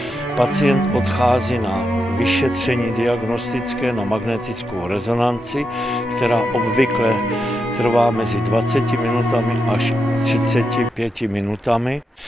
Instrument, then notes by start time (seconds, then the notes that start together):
cello
Already playing: E4
0.10 D3 A4 D5
0.29 F#4 F#5
0.48 G3 A4 D5
0.69 F#4 F#5
0.89 F#2 A3 D4 D5
1.10 F#4 B4
1.30 D4 D5
1.53 F#4 B4
1.72 F#2 A#3 A#4 C#5
1.94 F#4 A#4
2.15 C#4 A#4
2.20 C#5
2.39 F#4 A#4
2.62 B2 B3 D4 D5
2.88 F#4 B4
3.09 D4
3.16 D5
3.35 F#4 B4
3.59 B2 D4 D5
3.85 F#4 B4
4.08 D4
4.12 D5
4.32 F#4 B4
4.56 B2 D4
4.62 D5
4.79 F#4 B4
5.03 D4 E4
5.28 F#4
5.53 B2 B3 D#4 F#4
6.04 B4
6.48 F#3
6.91 G#3
7.32 G#4
8.13 A#2 F#3 E4 F#4
8.96 A#3
9.74 C#4
10.15 E4
10.55 B2 B3 D#4
10.59 F#4